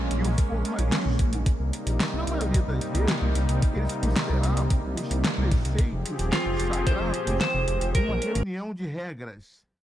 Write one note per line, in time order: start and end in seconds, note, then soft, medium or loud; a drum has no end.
0.00 1.44 G#3 medium
0.00 1.44 A#3 medium
0.00 1.44 C#4 medium
0.11 0.23 A#1 medium
0.11 closed hi-hat medium
0.25 0.36 A#1 medium
0.25 closed hi-hat medium
0.38 kick loud
0.38 closed hi-hat medium
0.52 0.64 A#1 medium
0.65 closed hi-hat medium
0.79 0.91 A#1 medium
0.79 closed hi-hat medium
0.92 snare loud
0.92 closed hi-hat medium
1.06 1.18 A#1 medium
1.19 1.31 A#1 medium
1.19 kick loud
1.19 closed hi-hat medium
1.33 1.45 A#1 medium
1.33 closed hi-hat medium
1.46 5.75 C3 medium
1.46 5.75 G3 medium
1.46 5.75 A#3 medium
1.46 5.75 D#4 medium
1.46 kick loud
1.46 closed hi-hat medium
1.60 1.72 C2 medium
1.73 closed hi-hat medium
1.87 1.99 A#1 medium
1.87 closed hi-hat medium
2.00 snare loud
2.00 closed hi-hat medium
2.14 2.26 C2 medium
2.27 2.39 C2 medium
2.27 closed hi-hat medium
2.41 2.53 C2 medium
2.41 closed hi-hat medium
2.54 kick loud
2.54 closed hi-hat medium
2.68 2.80 C2 medium
2.81 closed hi-hat medium
2.95 3.07 C2 medium
2.95 closed hi-hat medium
3.08 snare loud
3.08 closed hi-hat loud
3.22 3.34 C2 medium
3.35 3.47 C2 medium
3.35 closed hi-hat medium
3.49 3.61 C2 medium
3.49 closed hi-hat medium
3.62 kick loud
3.62 closed hi-hat medium
3.76 3.88 C2 medium
3.89 closed hi-hat medium
4.03 4.15 A#1 medium
4.03 closed hi-hat medium
4.16 snare loud
4.16 closed hi-hat medium
4.30 4.42 C2 medium
4.43 4.55 C2 medium
4.43 closed hi-hat medium
4.57 4.69 C2 medium
4.57 closed hi-hat medium
4.70 kick loud
4.70 closed hi-hat medium
4.84 4.96 C2 medium
4.97 closed hi-hat medium
5.11 5.23 C2 medium
5.11 closed hi-hat medium
5.25 snare loud
5.25 closed hi-hat medium
5.38 5.50 C2 medium
5.52 5.63 A#1 medium
5.52 kick loud
5.52 closed hi-hat medium
5.65 5.77 C2 medium
5.65 closed hi-hat medium
5.79 7.93 F3 medium
5.79 7.93 C4 medium
5.79 7.93 G4 medium
5.79 7.93 G#4 medium
5.79 kick loud
5.79 closed hi-hat medium
5.92 6.04 F1 medium
6.06 closed hi-hat medium
6.19 6.31 D#1 medium
6.19 closed hi-hat medium
6.33 6.88 F4 medium
6.33 snare loud
6.33 closed hi-hat medium
6.46 6.58 F1 medium
6.60 6.72 F1 medium
6.60 closed hi-hat medium
6.73 6.85 F1 medium
6.73 closed hi-hat medium
6.87 7.37 C5 loud
6.87 kick loud
6.87 closed hi-hat medium
7.00 7.12 F1 medium
7.14 closed hi-hat medium
7.27 7.39 F1 medium
7.27 closed hi-hat medium
7.41 7.94 C5 loud
7.41 snare loud
7.41 closed hi-hat medium
7.54 7.66 F1 medium
7.68 7.80 F1 medium
7.68 closed hi-hat medium
7.81 7.93 F1 medium
7.81 closed hi-hat medium
7.95 8.43 G#3 medium
7.95 8.43 A#3 medium
7.95 8.43 C#4 medium
7.95 8.43 A#4 loud
7.95 kick loud
7.95 closed hi-hat medium
8.08 8.20 A#1 medium
8.22 closed hi-hat medium
8.35 8.43 G#1 medium
8.35 closed hi-hat medium